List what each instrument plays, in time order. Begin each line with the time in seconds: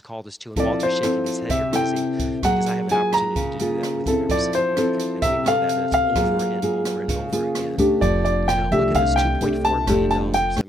0.56 nylon-string guitar F3 C4 E4 A4, grand piano D5, kick, closed hi-hat
0.80 grand piano C5, closed hi-hat
1.03 nylon-string guitar C4 E4 A4, cross-stick, closed hi-hat
1.26 closed hi-hat
1.49 nylon-string guitar C3, grand piano E5, kick, closed hi-hat
1.72 nylon-string guitar C4 E4 A4, grand piano G5, cross-stick, closed hi-hat
1.96 closed hi-hat
2.19 kick, closed hi-hat
2.43 nylon-string guitar F#3 A#3 G#4, grand piano F#5, kick, cross-stick, closed hi-hat
2.66 closed hi-hat
2.89 nylon-string guitar A#3 F4 G#4, grand piano G#5, closed hi-hat
3.12 grand piano A#5, cross-stick, closed hi-hat
3.36 nylon-string guitar C#3, kick, closed hi-hat
3.59 nylon-string guitar A#3 F4 G#4, closed hi-hat
3.83 cross-stick, closed hi-hat
4.06 nylon-string guitar C4 E4 A4, kick, closed hi-hat
4.29 nylon-string guitar F3, grand piano D5, kick, closed hi-hat
4.53 grand piano C5, closed hi-hat
4.77 nylon-string guitar C4 E4 A4, cross-stick, closed hi-hat
4.99 closed hi-hat
5.22 nylon-string guitar C3, grand piano E5, kick, closed hi-hat
5.46 nylon-string guitar C4 A4, grand piano F5, cross-stick, closed hi-hat
5.69 closed hi-hat
5.92 grand piano F5, kick, closed hi-hat
6.15 nylon-string guitar F#3 A#3 F4 G#4, kick, cross-stick, closed hi-hat
6.39 closed hi-hat
6.62 nylon-string guitar A#3 F4 G#4, closed hi-hat
6.85 cross-stick, closed hi-hat
7.08 nylon-string guitar C#3, kick, closed hi-hat
7.32 nylon-string guitar A#3 F4 G#4, closed hi-hat
7.55 cross-stick, closed hi-hat
7.78 nylon-string guitar A3 D4 G4, kick, closed hi-hat
8.01 upright bass F1, nylon-string guitar F3, grand piano D5, kick, closed hi-hat
8.25 grand piano D5, closed hi-hat
8.48 grand piano G5, cross-stick, closed hi-hat
8.72 upright bass C2, nylon-string guitar A3 D4 G4, grand piano E5, closed hi-hat
8.94 upright bass C2, nylon-string guitar C3, grand piano F5, kick, closed hi-hat
9.16 grand piano G5, cross-stick, closed hi-hat
9.41 upright bass C2, nylon-string guitar A3 D4 G4, closed hi-hat
9.64 grand piano A5, closed hi-hat
9.87 upright bass F1, nylon-string guitar F3 A3 D4 G4, kick, cross-stick, closed hi-hat
10.10 grand piano A5, closed hi-hat
10.33 grand piano G5, closed hi-hat
10.56 upright bass C2, nylon-string guitar A3, cross-stick, closed hi-hat